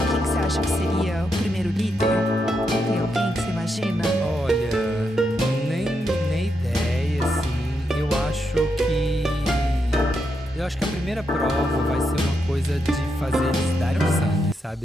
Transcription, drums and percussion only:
0.42 ride
0.63 kick, ride
1.32 kick, snare, hi-hat pedal, ride
1.79 ride
2.00 kick, ride
2.68 kick, snare, hi-hat pedal, ride
3.15 ride
3.36 kick, ride
4.03 kick, snare, hi-hat pedal, ride
4.50 ride
4.71 kick, ride
5.39 kick, snare, hi-hat pedal, ride
6.06 kick, ride
6.75 kick, snare, hi-hat pedal, ride
7.22 ride
7.43 kick, ride
8.11 kick, snare, hi-hat pedal, ride
8.57 ride
8.78 kick, ride
9.46 kick, snare, hi-hat pedal, ride
9.93 ride
10.14 kick, ride
10.81 kick, snare, hi-hat pedal, ride
11.50 kick, ride
12.18 kick, snare, hi-hat pedal, ride
12.65 ride
12.85 kick, ride
13.53 kick, snare, hi-hat pedal, ride
14.00 ride
14.21 floor tom

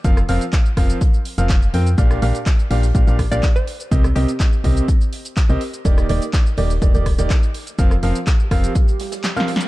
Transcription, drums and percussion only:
0.04 kick, closed hi-hat, shaker
0.17 cross-stick, shaker
0.28 closed hi-hat, open hi-hat
0.41 closed hi-hat, shaker
0.53 kick, snare, clap, closed hi-hat, shaker
0.66 shaker
0.77 kick, cross-stick, closed hi-hat, open hi-hat
0.89 closed hi-hat, shaker
1.01 kick, closed hi-hat, shaker
1.14 shaker
1.25 closed hi-hat, open hi-hat
1.37 closed hi-hat, shaker
1.49 kick, snare, clap, closed hi-hat, shaker
1.62 shaker
1.74 closed hi-hat, open hi-hat
1.86 closed hi-hat, shaker
1.98 kick, closed hi-hat, shaker
2.11 cross-stick, snare, shaker
2.22 closed hi-hat, open hi-hat
2.35 closed hi-hat, shaker
2.46 kick, snare, clap, closed hi-hat, shaker
2.59 shaker
2.71 open hi-hat
2.83 snare, closed hi-hat, shaker
2.95 kick, closed hi-hat, shaker
3.07 closed hi-hat, shaker
3.19 kick, cross-stick, closed hi-hat, open hi-hat
3.32 closed hi-hat, shaker
3.43 kick, snare, clap, closed hi-hat, shaker
3.56 shaker
3.67 closed hi-hat, open hi-hat
3.80 closed hi-hat, shaker
3.91 kick, closed hi-hat, shaker
4.04 cross-stick, shaker
4.15 closed hi-hat, open hi-hat
4.29 closed hi-hat, shaker
4.40 kick, snare, clap, closed hi-hat, shaker
4.53 shaker
4.64 kick, closed hi-hat, open hi-hat
4.76 closed hi-hat, shaker
4.88 kick, closed hi-hat, shaker
5.01 shaker
5.13 closed hi-hat, open hi-hat
5.25 closed hi-hat, shaker
5.37 kick, snare, clap, closed hi-hat, shaker
5.49 shaker
5.61 closed hi-hat, open hi-hat
5.74 closed hi-hat, shaker
5.85 kick, closed hi-hat, shaker
5.97 cross-stick, snare, shaker
6.09 closed hi-hat, open hi-hat
6.22 closed hi-hat, shaker
6.33 kick, snare, clap, closed hi-hat, shaker
6.46 shaker
6.57 open hi-hat
6.70 snare, closed hi-hat, shaker
6.82 kick, closed hi-hat, shaker
6.94 closed hi-hat, shaker
7.06 kick, cross-stick, closed hi-hat, open hi-hat
7.19 closed hi-hat, shaker
7.30 kick, snare, clap, closed hi-hat, shaker
7.43 shaker
7.54 closed hi-hat, open hi-hat
7.67 closed hi-hat, shaker
7.79 kick, closed hi-hat, shaker
7.91 cross-stick, shaker
8.03 closed hi-hat, open hi-hat
8.15 closed hi-hat, shaker
8.27 kick, snare, clap, closed hi-hat, shaker
8.40 shaker
8.51 kick, cross-stick, closed hi-hat, open hi-hat
8.64 closed hi-hat, shaker
8.75 kick, closed hi-hat, shaker
8.88 shaker
9.00 snare, closed hi-hat, open hi-hat
9.12 snare, closed hi-hat, shaker
9.24 snare, clap, closed hi-hat, shaker
9.37 snare, shaker
9.47 snare, closed hi-hat, open hi-hat
9.56 snare
9.60 snare, closed hi-hat, shaker

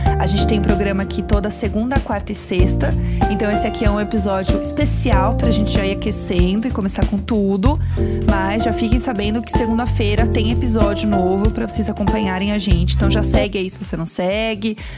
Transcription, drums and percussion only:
0.06 kick, closed hi-hat
0.38 closed hi-hat, floor tom
0.69 kick, snare, closed hi-hat
1.01 closed hi-hat, floor tom
1.33 kick, closed hi-hat
1.64 closed hi-hat, floor tom
1.96 kick, snare, closed hi-hat
2.12 floor tom
2.28 closed hi-hat
2.44 closed hi-hat
2.59 kick, closed hi-hat
2.91 closed hi-hat, floor tom
3.22 kick, snare, closed hi-hat
3.55 closed hi-hat, floor tom
3.86 kick, closed hi-hat
4.17 closed hi-hat, floor tom
4.49 kick, snare, closed hi-hat
4.65 floor tom
4.81 closed hi-hat
4.97 closed hi-hat
5.13 kick, closed hi-hat
5.44 closed hi-hat, floor tom
5.60 closed hi-hat
5.75 kick, snare, closed hi-hat
6.07 closed hi-hat, floor tom
6.38 kick, closed hi-hat
6.70 closed hi-hat, floor tom
7.02 kick, snare, closed hi-hat
7.18 floor tom
7.34 closed hi-hat
7.66 kick, closed hi-hat
7.97 closed hi-hat, floor tom
8.13 closed hi-hat
8.28 kick, snare, closed hi-hat
8.61 closed hi-hat, floor tom
8.92 kick, closed hi-hat
9.23 closed hi-hat, floor tom
9.55 kick, snare, closed hi-hat
9.71 floor tom
9.87 closed hi-hat
10.03 closed hi-hat
10.18 kick, closed hi-hat
10.50 closed hi-hat, floor tom
10.66 closed hi-hat
10.81 kick, snare, closed hi-hat
11.13 closed hi-hat, floor tom
11.44 kick, closed hi-hat
11.76 closed hi-hat, floor tom
12.07 kick, snare, closed hi-hat
12.23 floor tom
12.39 closed hi-hat
12.71 kick, closed hi-hat
13.03 closed hi-hat, floor tom
13.34 kick, snare, closed hi-hat

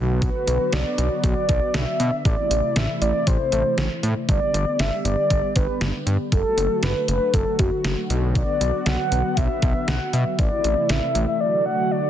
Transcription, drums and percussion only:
0.22 kick, closed hi-hat
0.47 closed hi-hat
0.73 snare, closed hi-hat
0.98 closed hi-hat
1.24 kick, closed hi-hat
1.49 kick, closed hi-hat
1.74 snare, closed hi-hat
2.00 closed hi-hat
2.25 kick, closed hi-hat
2.51 closed hi-hat
2.76 snare, closed hi-hat
3.02 closed hi-hat
3.27 kick, closed hi-hat
3.52 closed hi-hat
3.78 snare, closed hi-hat
4.03 closed hi-hat
4.29 kick, closed hi-hat
4.54 closed hi-hat
4.79 snare, closed hi-hat
5.05 closed hi-hat
5.30 kick, closed hi-hat
5.56 kick, closed hi-hat
5.81 snare, closed hi-hat
6.07 closed hi-hat
6.32 kick, closed hi-hat
6.58 closed hi-hat
6.83 snare, closed hi-hat
7.08 closed hi-hat
7.34 kick, closed hi-hat
7.59 kick, closed hi-hat
7.84 snare, closed hi-hat
8.10 closed hi-hat
8.35 kick, closed hi-hat
8.61 closed hi-hat
8.86 snare, closed hi-hat
9.12 closed hi-hat
9.37 kick, closed hi-hat
9.62 kick, closed hi-hat
9.88 snare, closed hi-hat
10.13 closed hi-hat
10.39 kick, closed hi-hat
10.64 closed hi-hat
10.89 snare, closed hi-hat
11.15 closed hi-hat

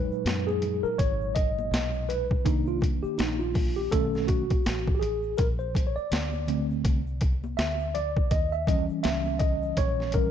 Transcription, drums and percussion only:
0.12 shaker
0.26 snare, closed hi-hat, high conga, shaker
0.49 high conga, shaker
0.62 closed hi-hat, low conga, shaker
0.85 shaker
0.99 kick, closed hi-hat, shaker
1.21 shaker
1.36 kick, closed hi-hat, shaker
1.59 high conga, shaker
1.73 snare, closed hi-hat, shaker
1.94 shaker
2.09 closed hi-hat, low conga, shaker
2.31 kick, shaker
2.45 kick, closed hi-hat, shaker
2.67 shaker
2.81 kick, closed hi-hat, high conga, low conga, shaker
3.04 shaker
3.18 snare, closed hi-hat, high conga, shaker
3.40 high conga, shaker
3.54 kick, open hi-hat, low conga, shaker
3.76 shaker
3.91 kick, closed hi-hat, shaker
4.14 snare, shaker
4.28 kick, closed hi-hat, shaker
4.50 kick, closed hi-hat, high conga, shaker
4.64 snare, closed hi-hat, shaker
4.86 kick, shaker
5.01 closed hi-hat, low conga, shaker
5.23 shaker
5.37 kick, closed hi-hat, shaker
5.59 shaker
5.74 kick, closed hi-hat, high conga, low conga, shaker
5.97 shaker
6.11 snare, closed hi-hat, high conga, shaker
6.33 high conga, shaker
6.48 closed hi-hat, low conga, shaker
6.70 shaker
6.85 kick, closed hi-hat, shaker
7.07 shaker
7.21 kick, closed hi-hat, shaker
7.44 high conga, shaker
7.58 snare, closed hi-hat, shaker
7.80 shaker
7.95 closed hi-hat, low conga, shaker
8.16 kick, shaker
8.30 kick, closed hi-hat, shaker
8.52 shaker
8.67 kick, closed hi-hat, high conga, low conga, shaker
8.89 shaker
9.04 snare, closed hi-hat, high conga, shaker
9.26 high conga, shaker
9.39 kick, closed hi-hat, low conga, shaker
9.62 shaker
9.77 kick, closed hi-hat, shaker
10.00 snare, shaker
10.12 kick, closed hi-hat, shaker

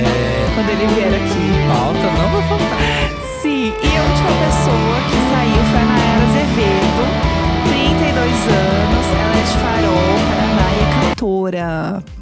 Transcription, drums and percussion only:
0.05 snare, crash
0.25 crash
0.47 kick, crash
0.68 crash
0.88 snare, crash
1.10 kick, crash
1.32 crash
1.53 kick, crash
1.73 snare, crash
1.95 crash
2.16 kick, crash
2.37 crash
2.59 snare, crash
2.80 kick, crash
3.01 kick, crash
3.86 kick, crash
4.07 kick, crash
4.28 snare, crash
4.49 kick, crash
4.70 crash
4.91 crash
5.12 snare, crash
5.33 crash
5.54 kick, crash
5.75 kick, crash
5.96 snare, crash
6.18 kick, crash
6.40 crash
6.61 crash
6.82 snare, crash
7.03 crash
7.23 kick, crash
7.44 kick, crash
7.65 snare, crash
7.86 kick, crash
8.08 crash
8.29 crash
8.49 snare, crash
8.70 crash
8.92 kick, crash
9.13 kick, crash
9.33 snare, crash
9.54 kick, crash
9.75 crash
9.96 crash
10.16 snare, crash
10.38 crash
10.59 kick, crash
10.80 kick, crash
11.02 snare, crash

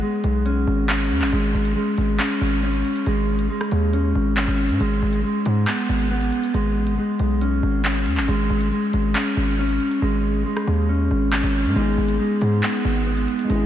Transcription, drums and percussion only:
0.24 closed hi-hat
0.46 closed hi-hat
0.89 clap
1.10 closed hi-hat
1.21 clap, closed hi-hat
1.33 closed hi-hat
1.65 closed hi-hat
1.98 closed hi-hat
2.20 clap, closed hi-hat
2.74 closed hi-hat
2.85 closed hi-hat
2.96 closed hi-hat
3.06 closed hi-hat
3.39 closed hi-hat
3.61 cross-stick
3.71 closed hi-hat
3.93 closed hi-hat
4.37 clap
4.58 open hi-hat
4.69 closed hi-hat
4.80 closed hi-hat
5.13 closed hi-hat
5.45 closed hi-hat
5.67 clap, closed hi-hat
6.21 closed hi-hat
6.33 closed hi-hat
6.43 closed hi-hat
6.54 closed hi-hat
6.87 closed hi-hat
7.19 closed hi-hat
7.41 closed hi-hat
7.85 clap
8.06 closed hi-hat
8.17 clap, closed hi-hat
8.28 closed hi-hat
8.61 closed hi-hat
8.93 closed hi-hat
9.15 clap, closed hi-hat
9.69 closed hi-hat
9.80 closed hi-hat
9.91 closed hi-hat
10.57 cross-stick
11.33 clap
11.76 closed hi-hat
12.09 closed hi-hat
12.41 closed hi-hat
12.63 clap, closed hi-hat
13.17 closed hi-hat
13.28 closed hi-hat
13.39 closed hi-hat
13.50 closed hi-hat

